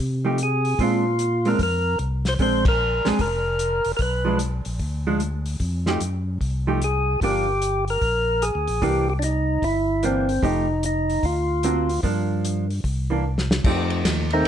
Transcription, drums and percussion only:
0.38 closed hi-hat
0.65 open hi-hat
0.79 kick, open hi-hat
1.19 closed hi-hat
1.45 open hi-hat
1.59 kick, open hi-hat
1.99 closed hi-hat
2.25 snare, open hi-hat
2.39 kick, open hi-hat
2.65 kick, ride
3.05 snare, open hi-hat
3.19 kick, open hi-hat
3.59 closed hi-hat
3.85 open hi-hat
3.99 kick, open hi-hat
4.39 closed hi-hat
4.65 open hi-hat
4.79 kick, open hi-hat
5.20 closed hi-hat
5.46 open hi-hat
5.60 kick, open hi-hat
5.86 snare
6.01 closed hi-hat
6.41 kick, open hi-hat
6.82 closed hi-hat
7.21 kick, open hi-hat
7.62 closed hi-hat
7.88 open hi-hat
8.02 kick, open hi-hat
8.42 closed hi-hat
8.68 open hi-hat
8.82 kick, open hi-hat
9.22 closed hi-hat
9.62 kick, open hi-hat
10.03 closed hi-hat
10.29 open hi-hat
10.43 kick, open hi-hat
10.83 closed hi-hat
11.10 open hi-hat
11.23 kick, open hi-hat
11.63 closed hi-hat
11.89 open hi-hat
12.03 kick, open hi-hat
12.45 closed hi-hat
12.70 open hi-hat
12.84 kick, open hi-hat
13.38 snare
13.51 snare
13.64 kick, crash
13.90 ride
14.05 kick, snare, hi-hat pedal, ride
14.30 ride

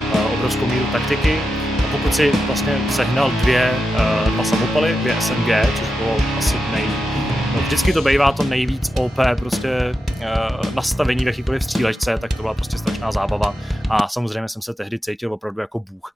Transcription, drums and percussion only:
0.14 snare, china
0.69 china
1.24 kick, china
1.79 kick, china
2.06 kick
2.33 snare, china
2.88 china
3.43 kick, china
3.98 kick, china
4.26 kick
4.53 snare, china
5.09 china
5.63 kick, china
6.19 kick, china
6.47 kick
6.75 snare
6.88 snare
7.16 high tom
7.30 mid tom
7.57 floor tom
7.70 floor tom
7.85 kick, crash
8.13 kick
8.27 kick
8.40 snare, ride bell
8.68 kick
8.82 kick
8.96 kick, ride bell
9.24 kick
9.38 kick
9.52 snare, ride bell
9.80 kick
9.94 kick
10.08 kick, ride bell
10.35 kick
10.49 kick
10.63 snare, ride bell
10.91 kick
11.05 kick
11.19 kick, ride bell
11.47 kick
11.61 kick
11.75 snare, ride bell
12.03 kick
12.17 kick
12.31 kick, ride bell
12.59 kick
12.73 kick
12.87 snare, ride bell
13.15 kick
13.29 kick
13.43 kick, ride bell
13.71 kick
13.85 kick

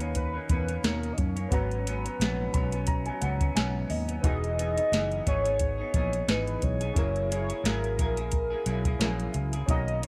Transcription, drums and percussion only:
0.00 closed hi-hat
0.15 kick, closed hi-hat
0.49 kick, closed hi-hat
0.68 closed hi-hat
0.84 snare, closed hi-hat
1.03 closed hi-hat
1.18 kick, closed hi-hat
1.37 closed hi-hat
1.52 kick, closed hi-hat
1.71 closed hi-hat
1.87 closed hi-hat
2.06 closed hi-hat
2.21 snare, closed hi-hat
2.54 kick, closed hi-hat
2.72 closed hi-hat
2.87 kick, closed hi-hat
3.06 closed hi-hat
3.22 closed hi-hat
3.41 kick, closed hi-hat
3.57 snare, closed hi-hat
3.90 open hi-hat
4.09 closed hi-hat
4.24 kick, closed hi-hat
4.44 closed hi-hat
4.59 closed hi-hat
4.78 closed hi-hat
4.93 snare, closed hi-hat
5.12 closed hi-hat
5.27 kick, closed hi-hat
5.46 closed hi-hat
5.59 kick, closed hi-hat
5.94 kick, closed hi-hat
6.13 closed hi-hat
6.28 snare, closed hi-hat
6.47 closed hi-hat
6.62 kick, closed hi-hat
6.81 closed hi-hat
6.96 kick, closed hi-hat
7.16 closed hi-hat
7.32 closed hi-hat
7.50 closed hi-hat
7.65 snare, closed hi-hat
7.84 closed hi-hat
7.99 kick, closed hi-hat
8.17 closed hi-hat
8.32 kick, closed hi-hat
8.66 closed hi-hat
8.85 kick, closed hi-hat
9.01 snare, closed hi-hat
9.20 closed hi-hat
9.34 closed hi-hat
9.53 closed hi-hat
9.68 kick, closed hi-hat
9.88 closed hi-hat
10.03 closed hi-hat

